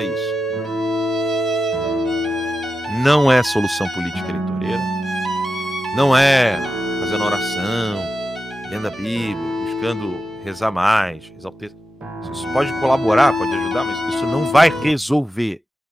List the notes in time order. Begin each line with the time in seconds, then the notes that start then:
Already playing: A2 A3 E4 A4 B4 C#5
0.52 A2 A3
0.58 E4 A4
0.64 B4 E5
1.72 E2 B3
1.78 E4 F#4
1.83 D5
2.07 F#5
2.25 G#5
2.63 F#5
2.84 A5
3.05 B5
3.44 G#5
3.85 F#5
4.13 F#2 G#3
4.18 C#4 F#4
4.24 C#5
4.64 A5
5.05 G#5
5.25 B5
5.45 C#6
5.85 A5
6.25 G#5
6.52 B1 A3
6.58 D4 E4
6.64 C#5 F#5
7.94 E5
8.35 F#5
8.50 G#5
8.64 F#5
8.75 D5
8.84 E5
8.93 D5
9.05 C#5
9.15 A1 A3 B4
9.21 C#4 E4
9.26 A4 B4
12.01 A1
12.23 E2
12.43 B3 F#5
12.66 C#4
12.85 E4 E5
13.08 B4 G#5
13.28 E4 A5
13.51 C#5 G#5
13.71 B4 F#5
13.93 E4
14.12 C#4 E5
14.33 B3
14.54 D2 B4
14.75 A2